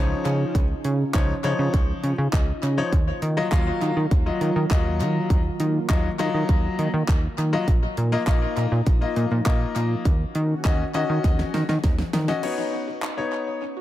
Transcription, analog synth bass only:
Already playing: C#2
0.25 C#3
0.55 C#2
0.85 C#3
1.14 C#2
1.44 C#3
1.59 C#3
1.74 C#2
2.03 C#3
2.18 C#3
2.33 C#2
2.63 C#3
2.93 D#2
3.22 D#3
3.52 D#2
3.82 D#3
3.97 D#3
4.11 D#2
4.41 D#3
4.56 D#3
4.71 D#2
5.00 D#3
5.30 D#2
5.60 D#3
5.90 D#2
6.19 D#3
6.34 D#3
6.49 D#2
6.79 D#3
6.94 D#3
7.08 D#2
7.38 D#3
7.68 A#1
7.98 A#2
8.27 A#1
8.57 A#2
8.72 A#2
8.87 A#1
9.16 A#2
9.31 A#2
9.46 A#1
9.76 A#2
10.05 D#2
10.35 D#3
10.65 D#2
10.95 D#3
11.10 D#3
11.24 D#2
11.54 D#3
11.69 D#3
11.84 D#2
12.13 D#3

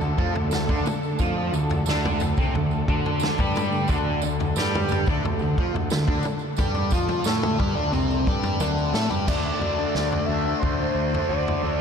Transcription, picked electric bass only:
0.02 D2
0.18 F2
0.35 D2
0.53 D2
0.69 D2
0.87 muted picked electric bass stroke
1.19 F2
1.52 D2
1.87 D2
2.20 D2
2.38 C2
2.55 D2
2.88 D2
3.39 G2
3.89 D2
4.23 D2
4.57 G2
5.07 D2
5.24 D2
5.40 D2
5.58 F2
5.74 D2
5.91 D2
6.08 D2
6.25 muted picked electric bass stroke
6.59 G2
6.92 F2
7.26 A2
7.59 G2
7.75 D2
7.92 C2
8.27 G2
8.59 D2
8.93 A2
9.11 G2
9.28 D2
9.60 D2
9.95 D2
10.28 D2
10.63 D2
10.95 D2
11.29 D2
11.63 D2

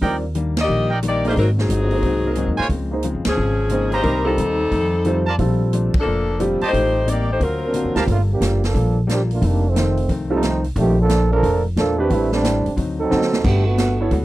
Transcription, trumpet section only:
0.02 D#4 A#4 D5 G5
0.90 D#4 A#4 D5 G5
2.58 F4 C5 C#5 G#5
3.92 G4 C5 D#5 A#5
5.27 F4 A#4 D5 A5
6.61 G4 C5 D#5 A5
7.95 G4 A#4 F5 A5

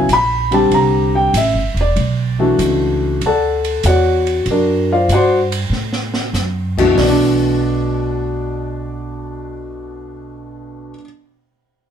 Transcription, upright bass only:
0.09 A#1
0.71 C2
1.34 A1
1.54 G1
1.74 E1
1.96 B1
2.59 C#2
3.21 D2
3.84 E2
4.46 F#2
5.08 G2
5.70 A2
6.33 F#2
6.96 B1

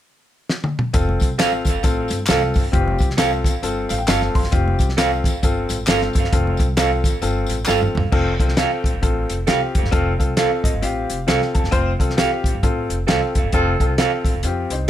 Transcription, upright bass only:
0.94 F1
1.21 C2
1.38 A1
1.65 G1
1.84 A1
2.11 G1
2.29 C2
2.56 G1
2.73 F1
3.45 A1
3.63 G1
3.90 A1
4.08 G1
4.36 G1
4.53 F1
4.80 C2
5.24 A1
5.43 G1
5.70 A1
5.87 G1
6.16 G1
6.33 F1
6.60 C2
7.04 A1
7.22 G1
7.49 A1
7.67 G1
7.95 G1
8.13 F1
8.40 C2
8.84 A1
8.94 G1
9.03 A1
9.30 F1
9.48 C2
9.75 F1
9.83 G1
9.93 F1
10.19 C2
10.64 A1
10.74 G1
10.82 A1
11.10 F1
11.28 C2
11.55 F1
11.64 G1
11.73 F1
12.00 C2
12.44 A1
12.55 G1
12.63 A1
12.89 F1
13.07 C2
13.35 F1
13.43 G1
13.53 F1
13.80 C2
14.25 A1
14.34 F1
14.43 F2
14.70 C2

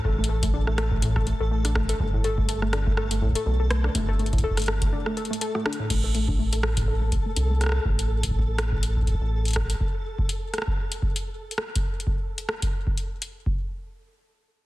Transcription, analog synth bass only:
0.05 A1
1.40 A1
2.00 G1
3.46 B1
3.95 G1
5.90 A1
7.36 C2
7.85 A1
9.21 A1

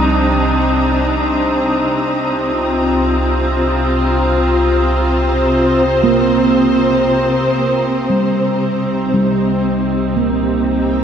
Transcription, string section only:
Already playing: C3 C4 D4 D#4 A#5
1.91 C3
2.42 F4
3.89 C5
8.86 D#4
10.07 G4
10.74 G5

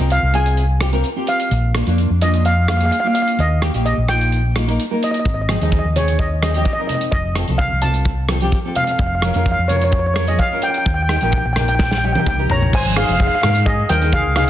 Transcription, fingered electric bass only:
0.00 C2
0.22 C2
1.51 A#1
1.87 F2
2.10 F2
3.39 D#2
3.74 A#1
3.97 A#1
5.26 G#1
5.61 D#2
5.85 D#2
7.12 F1
7.49 C2
7.72 C2
8.99 F1
9.35 F2
9.59 F2
10.86 D#2
11.22 A#1
11.45 A#1
12.27 C2
12.50 A#1
12.74 G#1
13.08 F1
13.43 G#2
13.90 D#2
14.26 C#2

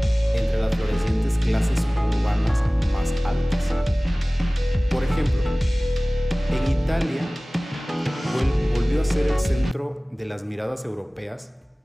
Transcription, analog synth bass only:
Already playing: A1
0.38 E1
1.08 A1
2.82 E1
3.87 E1
5.96 D1
6.66 E1
8.41 F#1
9.45 F#1

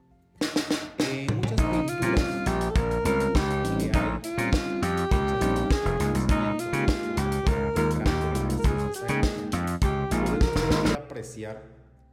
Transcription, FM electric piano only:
2.02 G3 C4 C#4 F4
3.04 G3 C4 C#4 F4
3.64 G3 C4 C#4 D#4
4.37 G3 C4 C#4 F4
5.40 G3 C4 C#4 D#4
5.99 G#3 A#3 D#4 F4
6.73 G#3 A#3 D#4 G4
7.76 G#3 A#3 D#4 F4
8.35 G#3 A#3 D#4 F4
9.08 G#3 A#3 D#4 G5
10.11 G#3 A#3 D#4 G#4
10.70 G#3 A#3 D#4 F4

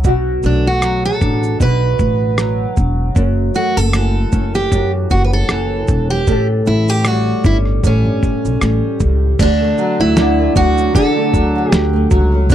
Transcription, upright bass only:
0.05 B1
0.44 B1
1.21 A1
1.61 B1
1.99 A1
2.77 E1
3.16 F#1
3.77 F#1
4.33 F#1
4.72 F#2
5.11 F#1
5.50 F#1
5.89 E1
6.27 A1
6.67 A1
7.44 G1
7.84 A1
8.05 G1
8.45 B1
8.62 A1
9.00 C#2
9.39 D2
10.00 D2
10.56 D2
10.95 D3
11.34 D2
11.72 D2
12.11 C#2
12.50 B1

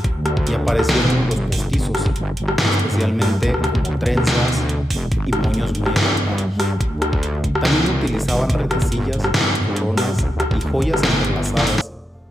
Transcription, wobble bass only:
0.04 D2
1.31 G1
1.74 G1
2.58 G2
3.43 D2
4.06 D2
4.90 F1
5.12 G1
5.96 G2
6.81 D2
7.69 C#2
7.94 C2
8.07 G1
8.49 G1
9.34 G2
10.19 D2
10.82 G1

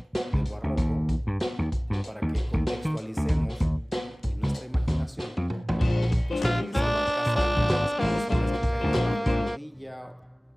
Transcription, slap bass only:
0.13 muted slap bass stroke
0.33 C#2
0.64 D2
0.78 D#2
1.27 G2
1.40 muted slap bass stroke
1.59 D#2
1.90 G2
2.22 D#2
2.54 D#2
2.85 D#3
3.17 D2
3.29 D#2
3.60 D#2
4.24 muted slap bass stroke
4.43 C#2
4.74 muted slap bass stroke
4.87 D#2
5.18 muted slap bass stroke
5.37 F2
5.69 A1
5.81 A#1
6.43 A#1
6.76 A#2
7.07 muted slap bass stroke
7.26 A#2
7.57 A#1
7.70 G#1
8.02 A1
8.32 A#1
8.84 D2
8.96 A#1
9.26 A#2

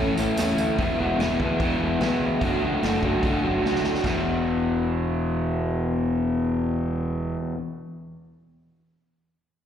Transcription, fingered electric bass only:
Already playing: A1
0.16 A1
0.37 E2
0.57 D2
0.78 E1
0.97 E1
1.19 E1
1.40 D2
1.60 E1
1.81 E1
2.00 B1
2.20 D2
2.41 F#1
2.62 C#2
2.82 F#1
3.02 F#1
3.23 F#1
3.42 F#1
3.63 C#2
3.82 D2
4.04 E1

